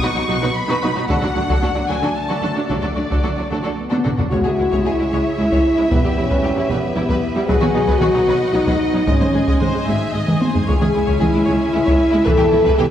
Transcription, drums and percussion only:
1.10 taiko
1.50 taiko
2.71 taiko
3.12 taiko
3.92 taiko high
4.06 taiko low-mid
4.19 taiko low
4.32 taiko
4.72 taiko
5.52 taiko
5.92 taiko
6.31 taiko
7.09 taiko
7.49 taiko
7.62 taiko mid
7.88 taiko
8.01 taiko mid
8.67 taiko
9.07 taiko
9.21 taiko mid
9.48 taiko
9.62 taiko mid
10.28 taiko mid
10.42 taiko high
10.55 taiko low
10.69 taiko
10.82 taiko mid
11.08 taiko
11.22 taiko mid
11.88 taiko
12.27 taiko
12.41 taiko mid
12.66 taiko
12.79 taiko mid

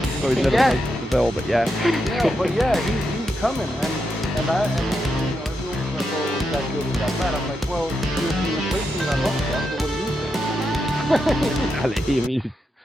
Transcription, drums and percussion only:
0.04 kick, crash
0.31 crash
0.44 kick
0.58 snare, crash
0.71 kick
0.85 crash
1.12 kick, crash
1.39 crash
1.66 snare, crash
1.94 crash
2.07 kick
2.20 kick, crash
2.48 crash
2.61 kick
2.74 snare, crash
2.88 kick
3.01 crash
3.28 kick, crash
3.55 crash
3.82 snare, crash
4.10 crash
4.24 kick
4.37 kick, crash
4.64 crash
4.78 kick
4.92 snare, crash
5.05 kick
5.19 crash
5.46 kick, crash
5.73 crash
6.00 snare, crash
6.27 crash
6.40 kick
6.54 kick, crash
6.81 crash
6.94 kick
7.08 snare, crash
7.22 kick
7.36 crash
7.62 kick, crash
7.90 crash
8.03 kick
8.17 snare, crash
8.30 kick
8.45 crash
8.71 kick, crash
8.98 crash
9.12 kick
9.25 snare, crash
9.39 kick
9.53 crash
9.80 kick, crash
10.07 crash
10.34 snare, crash
10.62 crash
10.75 kick
10.88 kick, crash
11.16 crash
11.29 kick
11.43 snare, crash
11.56 kick
11.70 crash
11.97 kick, crash
12.24 crash

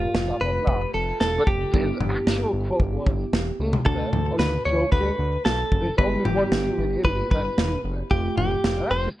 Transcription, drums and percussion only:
0.15 snare
0.67 kick
1.21 snare
1.47 kick
1.74 kick
2.00 mid tom
2.27 snare
2.80 kick
3.07 kick
3.33 snare
3.73 mid tom
3.86 kick
4.13 mid tom
4.39 snare
4.92 kick
5.46 snare
5.72 kick
5.99 kick
6.25 mid tom
6.52 snare
7.04 kick
7.31 kick
7.58 snare
8.11 kick
8.38 mid tom
8.64 snare

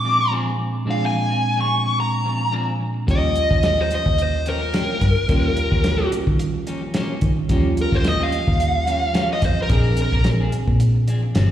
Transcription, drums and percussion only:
3.08 kick, closed hi-hat
3.36 closed hi-hat
3.51 kick
3.63 snare, closed hi-hat
3.91 closed hi-hat
4.06 kick
4.18 closed hi-hat
4.46 closed hi-hat
4.74 snare, closed hi-hat
5.01 kick, closed hi-hat
5.29 kick, closed hi-hat
5.57 closed hi-hat
5.72 kick
5.84 snare, closed hi-hat
6.12 closed hi-hat
6.27 kick
6.39 closed hi-hat
6.67 closed hi-hat
6.94 snare, closed hi-hat
7.21 kick, closed hi-hat
7.49 kick, closed hi-hat
7.77 closed hi-hat
7.92 kick
8.04 snare, closed hi-hat
8.32 closed hi-hat
8.48 kick
8.60 closed hi-hat
8.87 closed hi-hat
9.14 snare, closed hi-hat
9.42 kick, closed hi-hat
9.69 kick, closed hi-hat
9.97 closed hi-hat
10.12 kick
10.24 snare, closed hi-hat
10.52 closed hi-hat
10.68 kick
10.80 closed hi-hat
11.08 closed hi-hat
11.35 snare, closed hi-hat

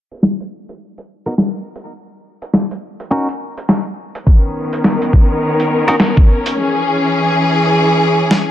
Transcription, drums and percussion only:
0.11 closed hi-hat
0.14 closed hi-hat
0.17 closed hi-hat
0.20 snare, closed hi-hat
0.23 closed hi-hat
0.27 closed hi-hat
0.32 closed hi-hat
0.36 closed hi-hat
0.40 closed hi-hat
0.69 closed hi-hat
0.98 closed hi-hat
1.27 closed hi-hat
1.38 snare
1.76 closed hi-hat
2.42 closed hi-hat
2.54 snare
2.71 closed hi-hat
3.00 closed hi-hat
3.29 closed hi-hat
3.57 closed hi-hat
3.69 snare
4.15 closed hi-hat
4.27 kick
4.73 closed hi-hat
4.84 snare
5.02 closed hi-hat
5.13 kick
5.60 closed hi-hat
5.88 closed hi-hat
6.00 snare
6.17 kick
6.46 closed hi-hat
8.31 snare

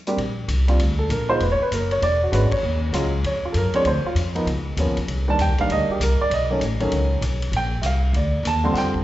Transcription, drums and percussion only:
0.07 closed hi-hat
0.18 ride
0.48 hi-hat pedal, ride
0.68 ride
0.79 ride
1.10 hi-hat pedal, ride
1.40 ride
1.72 hi-hat pedal, ride
1.91 ride
2.02 ride
2.33 hi-hat pedal, ride
2.52 kick, ride
2.93 hi-hat pedal, ride
3.24 ride
3.54 hi-hat pedal, ride
3.74 ride
3.85 ride
4.16 hi-hat pedal, ride
4.35 ride
4.47 ride
4.77 hi-hat pedal, ride
4.97 ride
5.08 ride
5.39 hi-hat pedal, ride
5.58 ride
5.70 ride
6.01 hi-hat pedal, ride
6.31 ride
6.61 hi-hat pedal, ride
6.80 ride
6.92 ride
7.22 hi-hat pedal, ride
7.42 ride
7.53 ride
7.83 hi-hat pedal, ride
8.14 ride
8.45 hi-hat pedal, ride
8.75 snare, ride
8.94 kick

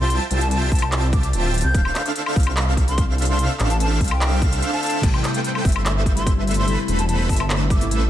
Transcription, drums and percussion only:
0.10 closed hi-hat
0.31 closed hi-hat
0.41 closed hi-hat
0.51 closed hi-hat
0.72 kick, closed hi-hat
0.75 closed hi-hat
0.79 closed hi-hat, high woodblock
0.92 clap, closed hi-hat
1.13 kick, closed hi-hat
1.23 closed hi-hat
1.33 closed hi-hat
1.54 closed hi-hat
1.58 closed hi-hat
1.61 closed hi-hat
1.74 kick, closed hi-hat
1.85 high woodblock
1.95 clap, closed hi-hat
2.06 closed hi-hat
2.16 closed hi-hat
2.26 high woodblock
2.36 kick, closed hi-hat
2.40 closed hi-hat
2.43 closed hi-hat, high woodblock
2.57 clap, closed hi-hat
2.77 kick, closed hi-hat
2.88 closed hi-hat
2.98 kick, closed hi-hat
3.18 closed hi-hat
3.22 closed hi-hat
3.25 closed hi-hat
3.39 closed hi-hat
3.60 clap, closed hi-hat
3.70 closed hi-hat
3.80 closed hi-hat
4.01 kick, closed hi-hat
4.04 closed hi-hat
4.08 closed hi-hat, high woodblock
4.21 clap, closed hi-hat
4.42 kick, closed hi-hat
4.53 closed hi-hat
4.62 closed hi-hat
4.83 closed hi-hat
4.86 closed hi-hat
4.90 closed hi-hat
5.03 kick, closed hi-hat, crash
5.14 high woodblock
5.24 clap, closed hi-hat
5.34 closed hi-hat
5.44 closed hi-hat
5.55 high woodblock
5.65 kick, closed hi-hat, open hi-hat
5.72 closed hi-hat, high woodblock
5.86 clap, closed hi-hat
6.06 kick, closed hi-hat
6.17 closed hi-hat
6.27 kick, closed hi-hat
6.47 closed hi-hat
6.51 closed hi-hat
6.54 closed hi-hat
6.68 closed hi-hat
6.88 closed hi-hat
6.99 closed hi-hat
7.09 closed hi-hat
7.29 kick, closed hi-hat, open hi-hat
7.36 closed hi-hat, high woodblock
7.50 clap, closed hi-hat
7.70 kick, closed hi-hat
7.81 closed hi-hat
7.91 closed hi-hat

